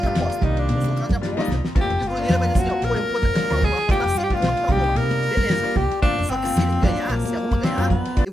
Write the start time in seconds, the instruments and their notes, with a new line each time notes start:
Already playing: fingered electric bass G2, tenor saxophone F4, ambient pad D5
0.03 grand piano A3 B3 D4 G4, kick, snare, ride
0.15 fingered electric bass F1, snare, hi-hat pedal, ride
0.30 ride
0.41 fingered electric bass C2, grand piano D#3 G3 A#3 D4, tenor saxophone D#4, ambient pad A#5 C6, kick, hi-hat pedal, low conga
0.57 tenor saxophone D4, ride
0.69 fingered electric bass C3, hi-hat pedal, ride, high conga
0.83 ride, high conga
0.96 hi-hat pedal
1.09 fingered electric bass G2, grand piano D4 D#4, kick, ride, high conga, low conga
1.22 grand piano G3 A#3 D4 F4, snare, hi-hat pedal
1.37 grand piano G3 A#3 D4 D#4, muted fingered electric bass stroke, snare
1.48 fingered electric bass C2, grand piano D4 D#4, snare, hi-hat pedal, high conga, low conga
1.65 snare
1.75 fingered electric bass G1, grand piano A3 A#3 C4 F4, kick, hi-hat pedal, ride
1.81 tenor saxophone G4
1.90 fingered electric bass F1, grand piano C4 F4, ride
2.02 fingered electric bass G1, hi-hat pedal
2.07 tenor saxophone F4
2.17 grand piano A3 A#3 C4 D4, ride
2.28 fingered electric bass F2, snare, hi-hat pedal, ride
2.43 ride
2.55 fingered electric bass F#1, grand piano F#3 A#3 C4 F4, ambient pad D5 C6, kick, snare, hi-hat pedal, low conga
2.59 tenor saxophone F#4
2.70 ride
2.82 fingered electric bass A#1, tenor saxophone A#4, hi-hat pedal, ride
2.96 ride, high conga
3.07 muted fingered electric bass stroke, hi-hat pedal
3.22 fingered electric bass F#1, grand piano C4 F#4, kick, ride, high conga
3.35 grand piano F#3 A#3 C4 D4, muted fingered electric bass stroke, snare, hi-hat pedal, ride
3.50 fingered electric bass D2, grand piano F#3 A#3 C4 F4, snare, ride
3.61 grand piano C4 D4, tenor saxophone G#4, kick, hi-hat pedal, high conga, low conga
3.77 snare, ride
3.89 fingered electric bass G1, grand piano A3 B3 D4 F4, tenor saxophone G4, kick, hi-hat pedal, ride
4.04 fingered electric bass F1, grand piano D4 F4, ride
4.15 fingered electric bass G2, tenor saxophone F4, hi-hat pedal
4.24 tenor saxophone G4
4.30 grand piano A3 B3 D4 F4, tenor saxophone F4, kick, snare, ride
4.41 fingered electric bass B1, snare, hi-hat pedal, ride
4.57 ride
4.68 fingered electric bass C2, grand piano G3 A#3 D4 D#4, tenor saxophone G4, ambient pad A#5 C6, kick, hi-hat pedal, low conga
4.84 ride
4.96 fingered electric bass C3, tenor saxophone A#4, hi-hat pedal, ride
5.10 ride, high conga
5.22 hi-hat pedal
5.37 fingered electric bass G2, grand piano D4 F4, kick, ride, high conga
5.49 grand piano G3 A#3 D4 F4, snare, hi-hat pedal, ride
5.63 grand piano G3 A#3 D4 F4, muted fingered electric bass stroke, ride
5.76 fingered electric bass C2, grand piano D4 D#4, tenor saxophone G4, kick, hi-hat pedal, high conga, low conga
5.91 ride
6.02 fingered electric bass G1, grand piano A3 A#3 C4 F4, tenor saxophone D4, kick, hi-hat pedal, ride
6.17 fingered electric bass F1, grand piano C4 F4, ride
6.29 fingered electric bass G1, tenor saxophone C4, hi-hat pedal
6.43 grand piano A3 A#3 C4 F4, snare, ride
6.56 fingered electric bass F2, snare, hi-hat pedal, ride
6.72 ride
6.82 fingered electric bass F#1, grand piano F#3 A#3 C4 F4, tenor saxophone D4, ambient pad D5 A#5 C6, kick, snare, hi-hat pedal, low conga
6.97 ride
7.09 fingered electric bass A#1, tenor saxophone A#3, hi-hat pedal, ride
7.25 ride, high conga
7.36 muted fingered electric bass stroke, hi-hat pedal
7.51 fingered electric bass F#1, grand piano C4 F4, kick, ride, high conga
7.63 grand piano F#3 A#3 C4 D4, tenor saxophone C4, muted fingered electric bass stroke, snare, hi-hat pedal, ride
7.77 fingered electric bass F#2, grand piano F#3 A#3 C4 F4, ride
7.89 tenor saxophone B3, grand piano C4 G#4, kick, hi-hat pedal, low conga
8.05 snare, ride
8.16 fingered electric bass G1, grand piano F3 A3 B3 D4, ambient pad F4 G5 B5, kick, hi-hat pedal, ride